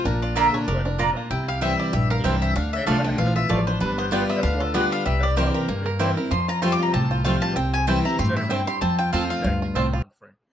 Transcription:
Already playing: F3
0.05 A#1 A#2 D4 A#4
0.22 F4 D5
0.36 D3 A#3 D4 F4 D5 E5 A#5
0.54 D4 C#5
0.68 F1 A2 A#4 D5
0.85 D4
0.98 A#2 A#3 F4 D5 A#5
1.17 A#3
1.30 C2 C3 E4 G5
1.48 G4 F5
1.61 E3 G3 C4 E4 C5 E5 G5
1.79 E4 D5
1.93 A#1 G2 G4 E5
2.10 A#4 F5
2.24 C2 E3 G3 C4 E4 G4 C5 G5
2.42 C4 E5
2.56 D2 D3 D4 F5
2.73 E5
2.86 C2 D3 F3 A3 D4 F4 D5 F5 A5
3.04 D4 G5
3.18 A#1 E3 F4 F5
3.36 F4 E5
3.49 A1 F3 A3 F4 D5 A5
3.67 D4 C5
3.80 G1 G3 D4 B4
3.98 B3 C5
4.11 G3 B3 F4 B4 D5 G5
4.29 B3 E5
4.43 D2 D3 D4 F5
4.60 F4 A4
4.74 G3 B3 F4 B4 D5 G5
4.92 D4 F5
5.05 C2 C3 G3 E5
5.23 G4 D5
5.36 E3 A#3 C4 E4 A#4 C5 G5
5.54 G4 A#4
5.68 G2 A#3
5.86 A#4
5.99 E3 A#3 C4 E4 C5 G5
6.17 C4 E4 A#4
6.31 F2 F3 C6
6.48 F4 A#5
6.62 F3 G3 A3 C4 F4 C5 G5 C6
6.72 D6
6.79 F4 A#5
6.93 C2 A2 C4 A5
7.11 F4 C5
7.24 F3 G3 A3 C4 F4 C5 F5 G5
7.42 F4 A5
7.56 C2 C3 C4 G5
7.74 G4 G#5
7.87 E3 G3 C4 E4 C5 G5 A5
8.05 C4 E4 A#5
8.19 G2 A2 G4 C6
8.36 E4 E5
8.50 G2 C4 E4 C5 G5
8.67 G4 C6
8.81 F2 C4 A5
8.99 F4 G5
9.13 E2 F3 A3 C4 F4 C5 F5 A5
9.30 F4 F5
9.44 D2 G2 F4
9.62 F4
9.75 C2 A2 C4 F4 C5 A5
9.93 F4

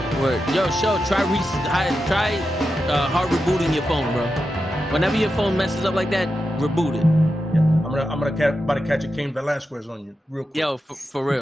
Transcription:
Already playing: A2 E3 A3 C4 E4 D5
0.11 A1 A2 E3 A3 C4 E4, kick, open hi-hat
0.28 E2 A2 E3 A3 C4 E4
0.46 G1 A2 E3 A3 C4 E4 E5, snare, open hi-hat
0.64 F1 F3 A3 C4 F4 A5, kick
0.82 F1 F3 A3 C4 F4, open hi-hat
1.00 C2 F3 A3 C4 F4
1.17 F1 F3 A3 C4 F4, snare, open hi-hat
1.22 A5
1.36 F1 F3 A3 C4 F4 C6, kick
1.52 F1 F3 A3 C4 F4 A5, kick, open hi-hat
1.70 D2 F3 A3 C4 F4 G5
1.87 F1 F3 A3 C4 F4, snare, open hi-hat
1.92 F5
2.05 E1 E3 G3 C4 E4 G5, kick
2.22 E1 E3 G3 C4 E4 E5, open hi-hat
2.41 E1 E3 G3 C4 E4 D#5
2.59 E1 E3 G3 C4 E4, snare, open hi-hat
2.63 D5
2.77 E1 E3 G3 C4 E4, kick
2.81 C5
2.94 E1 E3 G3 C4 E4, kick, open hi-hat
2.98 D5
3.12 B1 E3 G3 C4 E4 C5
3.29 E1 E3 G3 C4 E4, snare, open hi-hat
3.48 F#1 E3 G3 C4 E4 E5, kick
3.65 G1 G2 D3 G3 B3 D4 D5, kick, snare
3.84 D2 G2 D3 G3 B3 D4 E5
4.01 G1 G2 D3 G3 B3 D4 E5, high tom
4.18 G1 G2 D3 G3 B3 D4 D5
4.36 G1 G2 D3 G3 B3 D4 E5, kick, mid tom
4.54 F2 G2 D3 G3 B3 D4 E5, mid tom
4.70 G1 G2 D3 G3 B3 D4 D5, floor tom
4.90 D2 G2 D3 G3 B3 D4 C5, floor tom
5.07 A1 A2 E3 A3 C4 E4, snare, floor tom

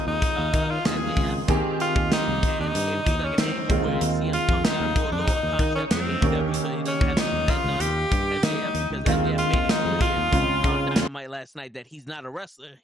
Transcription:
Already playing: D#3 G#3 C4 F4
0.07 D#2 D#4
0.22 kick, closed hi-hat
0.38 D#2
0.53 D#3, kick, closed hi-hat
0.71 F4
0.85 D#2 D#3 G#3 C4 F4 G#4, snare, closed hi-hat, tambourine
1.17 C#2, kick, open hi-hat
1.48 D#2 D#3 C4 G4 G#4, kick, closed hi-hat
1.80 F4, closed hi-hat
1.96 D#2, kick
2.12 D#4, snare, closed hi-hat, tambourine
2.28 C2
2.43 kick, closed hi-hat
2.59 D#2 D#4
2.75 G2, closed hi-hat
3.06 D#2, kick, closed hi-hat
3.24 C#4
3.38 D#3 C4, snare, closed hi-hat, tambourine
3.69 D#2 D#3 G#3 C4 F4, kick, closed hi-hat
3.86 C#2
4.01 D#2, closed hi-hat
4.33 F4, closed hi-hat
4.49 F2, kick
4.65 D#4, snare, closed hi-hat, tambourine
4.80 D#2
4.96 kick, closed hi-hat
5.12 F2 D#4
5.28 kick, closed hi-hat
5.43 D#2
5.59 D#3, kick, closed hi-hat
5.76 C#4
5.91 F2 C4, snare, closed hi-hat, tambourine
6.21 D#2 D#3 A#3 C#4 G4, kick, closed hi-hat
6.54 closed hi-hat
6.86 C#4, closed hi-hat
7.01 D#2, kick
7.17 D#4, snare, closed hi-hat, tambourine
7.33 D#2
7.48 F4, kick, closed hi-hat
7.64 C#2
7.80 D#2 G4, closed hi-hat
8.12 G2, kick, closed hi-hat
8.43 D#3 D#4, snare, closed hi-hat, tambourine
8.74 D#2, closed hi-hat
8.90 C#2
9.06 D#2 D#3 G#3 C4 F4, kick, closed hi-hat
9.38 F4, closed hi-hat
9.54 D#2, kick
9.69 D#4, snare, closed hi-hat, tambourine
9.85 F2
10.01 F4, kick, closed hi-hat
10.17 D#2
10.32 C#2 C#3 G#3 C4 F4, kick, closed hi-hat
10.48 C#2
10.64 C#3, kick, closed hi-hat
10.96 F2, snare, closed hi-hat, tambourine

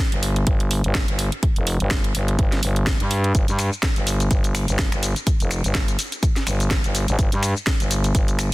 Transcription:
0.12 G1, closed hi-hat
0.23 open hi-hat
0.36 closed hi-hat
0.47 G1, kick, closed hi-hat
0.60 closed hi-hat
0.71 open hi-hat
0.84 G1, closed hi-hat
0.95 kick, snare, closed hi-hat
1.08 G1, closed hi-hat
1.19 open hi-hat
1.32 closed hi-hat
1.43 kick, closed hi-hat
1.56 F1, closed hi-hat
1.67 open hi-hat
1.80 G1, closed hi-hat
1.91 kick, snare, closed hi-hat
2.04 closed hi-hat
2.15 G1, open hi-hat
2.28 closed hi-hat
2.39 G1, kick, closed hi-hat
2.52 snare, open hi-hat
2.63 G1, open hi-hat
2.76 closed hi-hat
2.87 kick, snare, closed hi-hat
3.00 G2, closed hi-hat
3.11 open hi-hat
3.24 closed hi-hat
3.35 G1, kick, closed hi-hat, shaker
3.48 G2, closed hi-hat, shaker
3.59 finger snap, open hi-hat, shaker
3.73 shaker
3.83 kick, snare, closed hi-hat, shaker
3.96 G1, closed hi-hat, shaker
4.07 open hi-hat, shaker
4.20 closed hi-hat, shaker
4.31 G1, kick, closed hi-hat, shaker
4.44 closed hi-hat, shaker
4.55 finger snap, open hi-hat, shaker
4.68 G1, closed hi-hat, shaker
4.79 kick, snare, closed hi-hat, shaker
4.92 G1, finger snap, closed hi-hat, shaker
5.03 open hi-hat, shaker
5.16 closed hi-hat, shaker
5.27 kick, closed hi-hat, shaker
5.40 F1, closed hi-hat, shaker
5.51 finger snap, open hi-hat, shaker
5.64 G1, closed hi-hat, shaker
5.75 kick, snare, closed hi-hat, shaker
5.88 closed hi-hat, shaker
5.99 open hi-hat, shaker
6.12 closed hi-hat, shaker
6.23 kick, closed hi-hat, shaker
6.36 snare, open hi-hat, shaker
6.47 G1, finger snap, open hi-hat, shaker
6.60 closed hi-hat, shaker
6.71 kick, snare, closed hi-hat, shaker
6.84 G1, closed hi-hat, shaker
6.95 open hi-hat, shaker
7.08 G#1, closed hi-hat, shaker
7.19 G1, kick, closed hi-hat, shaker
7.32 G2, closed hi-hat, shaker
7.43 finger snap, open hi-hat, shaker
7.57 shaker
7.67 kick, snare, closed hi-hat, shaker
7.80 G1, closed hi-hat, shaker
7.91 open hi-hat, shaker
8.04 closed hi-hat, shaker
8.15 G1, kick, closed hi-hat, shaker
8.28 closed hi-hat, shaker
8.39 finger snap, open hi-hat, shaker

